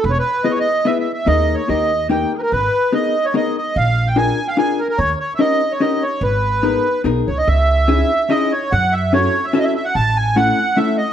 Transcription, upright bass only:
\new Staff \with { instrumentName = "Upright bass" } { \clef bass \time 3/4 \key gis \minor \tempo 4 = 146 e,,8 r2 r8 | dis,4 dis,2 | gis,,8 r2 r8 | ais,,2 r4 |
dis,8 r2 r8 | gis,,2 b,,8 cis,8 | \key cis \minor cis,2 r4 | fis,2 r4 |
a,,2 r4 | }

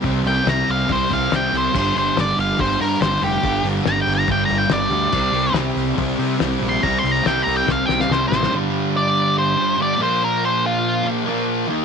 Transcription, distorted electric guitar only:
\new Staff \with { instrumentName = "Distorted electric guitar" } { \clef bass \time 4/4 \key g \minor \tempo 4 = 142 <c g c'>8 <g c'>8 <c g c'>4 <c g c'>8 <g c'>8 <c g c'>8 <g c'>8 | <g, d g>8 <d g>8 <g, d g>4 <g, d g>8 <d g>8 <g, d g>8 <d g>8 | <g, d g>8 <d g>8 <g, d g>4 <g, d g>8 <d g>8 <g, d g>8 <d g>8 | <c g c'>8 <g c'>8 <c g c'>4 <c g c'>8 <g c'>8 <c g c'>8 <g c'>8 |
<c g c'>8 <g c'>8 <c g c'>4 <c g c'>8 <g c'>8 <c g c'>8 <g c'>8 | <g, d g>2~ <g, d g>8 <g, d g>8 <g, d g>8 <bes, f bes>8~ | <bes, f bes>2 <bes, f bes>8 <bes, f bes>4 <ees bes ees'>8 | }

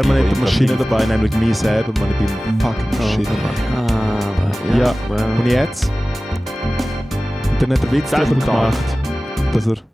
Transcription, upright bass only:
\new Staff \with { instrumentName = "Upright bass" } { \clef bass \time 6/8 \key c \dorian \tempo 4. = 62 c,8 r16 c16 r16 c,8. ees,16 r16 c,16 r16 | c,8 r16 a,16 r16 bes,,8. c,8 a,,16 r16 | g,,8 r16 g,16 r16 g,,8. bes,,16 r16 g,,16 r16 | g,,8 r16 f,16 r16 f,,8. g,,8 g,,16 r16 |
c,8 r16 c16 r16 c,8. ees,16 r16 c,16 r16 | }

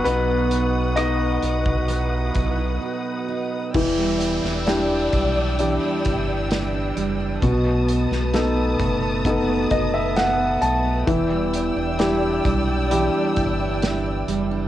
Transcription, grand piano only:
\new Staff \with { instrumentName = "Grand piano" } { \time 4/4 \key b \phrygian \tempo 4 = 66 << { b'4 <dis' dis''>4. r4. | \key e \minor r1 | r2 r8 dis''16 e''16 fis''8 a''8 | r1 | } \\ { <b dis' fis'>4. r2 r8 | e4 <d' e' g'>4 <d' e' g'>4 r4 | b,4 <b dis' a'>4 <b dis' a'>4 r4 | e4 <d' e' g'>4 <d' e' g'>4 r4 | } >> }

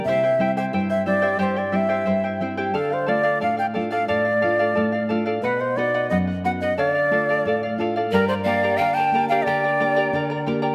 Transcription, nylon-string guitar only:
\new Staff \with { instrumentName = "Nylon-string guitar" } { \time 2/4 \key g \dorian \tempo 4 = 89 c8 <g c' e'>8 g,8 <g c' e'>8 | g,8 <g c' e'>8 g,8 <g c' e'>8 | d8 <a d' f'>8 a,8 <a d' f'>8 | a,8 <a d' f'>8 a,8 <a d' f'>8 |
b,8 <b dis' fis'>8 fis,8 <b dis' fis'>8 | d8 <a d' f'>8 a,8 <a d' f'>8 | g,8 <bes d' g'>8 d8 <bes d' g'>8 | d8 <bes d' g'>8 d8 <bes d' g'>8 | }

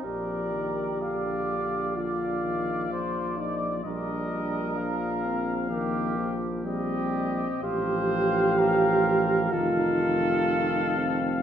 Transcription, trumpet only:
\new Staff \with { instrumentName = "Trumpet" } { \time 4/4 \key bes \major \tempo 4 = 64 bes'4 d''4 d''2 | bes'2 g'8 r8 g'4 | c''4 bes'4 a'2 | }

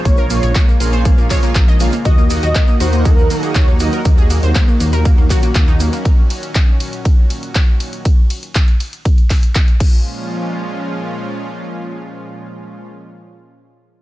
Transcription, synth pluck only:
\new Staff \with { instrumentName = "Synth pluck" } { \time 4/4 \key bes \minor \tempo 4 = 120 bes16 bes'16 bes16 des''16 bes16 bes16 bes16 c''16 bes16 bes16 des''16 bes16 bes16 ees''16 bes16 bes16 | ges'16 bes16 bes16 ges'16 bes16 bes16 ges'16 bes16 bes16 r16 bes16 bes16 ges'16 bes16 bes16 bes'16 | bes16 aes'16 bes16 c''16 bes16 bes16 bes16 bes'16 bes16 bes16 ges'16 bes16 bes16 ees'16 bes16 bes16 | r1 |
r1 | r1 | r1 | }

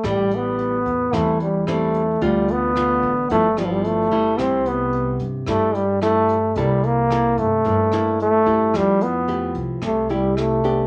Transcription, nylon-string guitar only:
\new Staff \with { instrumentName = "Nylon-string guitar" } { \time 4/4 \key a \minor \tempo 4 = 110 << { <g e'>4. r8 <g c' e'>8 r8 <g c' e'>8 r8 | <a c' f'>4 <a f'>8 r8 <f b e'>8 <f b e'>4 <g a e'>8~ | <g a e'>4. r8 <g a e'>8 r8 <g a e'>8 r8 | <bes e' a'>4 <bes e' a'>8 r8 <bes e' a'>8 <bes e' a'>4 <a e' g'>8~ |
<a e' g'>4 <a e' g'>4 r8 <a e' g'>4 <b d' g'>8 | } \\ { a,2 e2 | d2 g,2 | c2 g,2 | c2 g,2 |
f2 c2 | } >> }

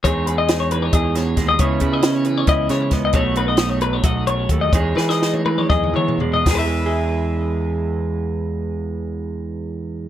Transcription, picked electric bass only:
\new Staff \with { instrumentName = "Picked electric bass" } { \clef bass \time 7/8 \key e \major \tempo 4 = 128 e,2 e,4 dis,8 | cis,8 cis4. cis,8 cis8 cis,8 | b,,2 b,,4 dis,8 | e,8 e4. e,8 e8 e,8 |
e,2.~ e,8~ | e,2.~ e,8 | }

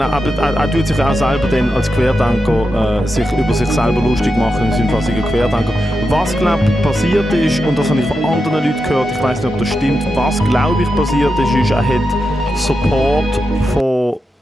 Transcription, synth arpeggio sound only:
\new Staff \with { instrumentName = "Synth arpeggio sound" } { \clef bass \time 4/4 \key gis \minor \tempo 4 = 87 dis16 fis16 gis16 gis,16 gis,16 gis,16 gis16 dis16 fis16 gis16 gis,16 gis,16 gis,16 gis16 dis16 fis16 | gis16 gis,16 gis,16 gis,16 gis16 dis16 fis16 gis16 gis,16 gis,16 gis,16 gis16 dis16 fis16 gis16 gis,16 | gis,16 gis,16 gis16 dis16 fis16 gis16 gis,16 gis,16 gis,16 gis16 gis16 b,16 dis16 gis16 b,16 dis16 | gis,16 gis16 dis16 fis16 gis16 gis,16 gis,16 gis,16 gis16 dis16 fis16 gis16 gis,16 gis,16 gis,16 gis16 |
dis16 fis16 gis16 gis,16 gis,16 gis,16 gis16 dis16 fis16 gis16 gis,16 gis,16 gis,16 gis16 dis16 fis16 | }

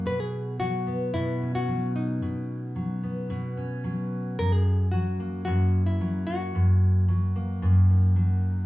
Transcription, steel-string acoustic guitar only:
\new Staff \with { instrumentName = "Steel-string acoustic guitar" } { \clef bass \time 4/4 \key b \major \tempo 4 = 111 b,4 fis8 b8 b,8 cis'8 fis4 | b,4 fis8 b8 b,8 cis'8 fis4 | fis,4 fis8 ais8 fis,4 fis4 | fis,4 fis8 ais8 fis,8 dis'8 fis4 | }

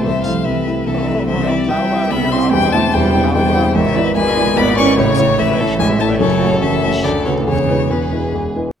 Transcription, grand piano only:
\new Staff \with { instrumentName = "Grand piano" } { \time 3/4 \key c \major \tempo 4 = 146 <c, c>8 <a e' e''>8 <c, c>8 <a e' e''>8 <c, c>8 <a e' e''>8 | <c, c>8 <c' e' e''>8 <c, c>8 <c' e' e''>8 <c, c>8 <c' e' e''>8 | <e,, e,>8 <c' e' e''>8 <e,, e,>8 <c' e' e''>8 <e,, e,>8 <c' e' e''>8 | \key e \mixolydian <gis,, gis,>8 <b e' d''>8 <gis,, gis,>8 <b e' d''>8 <gis,, gis,>8 <b e' d''>8 |
<a,, a,>8 <a e' cis''>8 <a,, a,>8 <a e' cis''>8 <a,, a,>8 <a e' cis''>8 | <fis,, fis,>8 <a fis' cis''>8 <fis,, fis,>8 <a fis' cis''>8 <d, d>8 <a fis' b'>8 | <e,, e,>8 <gis e' b'>8 <e,, e,>8 <gis e' b'>8 <e,, e,>8 <gis e' b'>8 | }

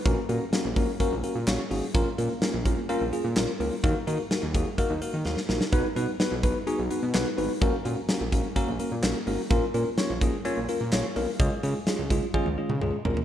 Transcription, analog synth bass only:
\new Staff \with { instrumentName = "Analog synth bass" } { \clef bass \time 4/4 \key bes \phrygian \tempo 4 = 127 bes,,16 r16 bes,16 r8 bes,,16 bes,,16 r8 bes,,16 r16 bes,16 bes,,16 r16 aes,,16 r16 | bes,,16 r16 bes,16 r8 bes,,16 bes,,16 r8 bes,,16 r16 bes,16 bes,,16 r16 des,16 r16 | ees,16 r16 ees16 r8 ees,16 ees,16 r8 ees,16 r16 ees16 ees,16 r16 bes,,16 r16 | b,,16 r16 b,16 r8 b,,16 b,,16 r8 b,,16 r16 b,16 b,,16 r16 aes,,16 r16 |
bes,,16 r16 bes,16 r8 bes,,16 bes,,16 r8 bes,,16 r16 bes,16 bes,,16 r16 aes,,16 r16 | bes,,16 r16 bes,16 r8 bes,,16 bes,,16 r8 bes,,16 r16 bes,16 bes,,16 r16 ces,16 r16 | des,16 r16 des16 r8 des,16 des,16 r8 des,16 r16 des16 des,16 r16 bes,,16 r16 | }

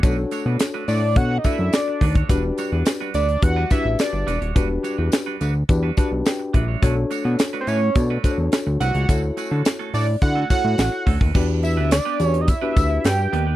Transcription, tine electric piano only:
\new Staff \with { instrumentName = "Tine electric piano" } { \time 4/4 \key e \dorian \tempo 4 = 106 << { r1 | r1 | r2 r8 a''8 g''8 e''8 | r1 |
r1 | r1 | } \\ { <d' fis' a' cis''>4. r8 <d' fis' a' cis''>16 r16 <d' fis' a' d''>4 r8 | <d' fis' g' b'>4. r8 <d' fis' g' b'>16 r16 <d' fis' g' b'>4 r8 | <d' fis' g' b'>4. r8 <d' fis' g' b'>16 r16 <d' fis' g' b'>4 r8 | <d' fis' a' cis''>4. r8 <d' fis' a' d''>16 r16 <d' fis' a' c'' cis''>4 r8 |
<e' fis' a' cis''>4. r8 <e' fis' a' d''>16 r16 <e' fis' a' cis''>4 r8 | <d' fis' g' b'>4 r8 <d' fis' g' d''>8 r16 <d' fis' g' b'>4~ <d' fis' g' b'>16 r8 | } >> }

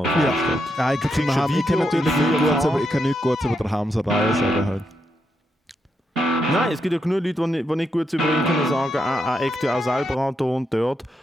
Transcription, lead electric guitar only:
\new Staff \with { instrumentName = "Lead electric guitar" } { \time 4/4 \key e \major \tempo 4 = 118 r8 cis''4. b'4. gis'8 | b'4. b'4. r4 | r1 | r1 |
r8 cis''4 b'4 b'8 gis'8 fis'8 | }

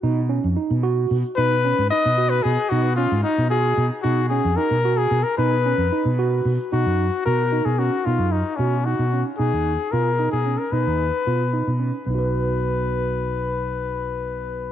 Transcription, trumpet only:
\new Staff \with { instrumentName = "Trumpet" } { \time 5/8 \key b \lydian \tempo 4 = 112 r2 r8 | b'4 dis''8. b'16 gis'8 | fis'8 eis'8 dis'8 gis'8. r16 | fis'8 gis'8 ais'8. gis'8 ais'16 |
b'4. r4 | fis'4 ais'8. gis'16 fis'8 | eis'8 dis'8 cis'8 fis'8. r16 | gis'4 ais'8. gis'8 ais'16 |
b'2 r8 | b'2~ b'8~ | b'2~ b'8 | }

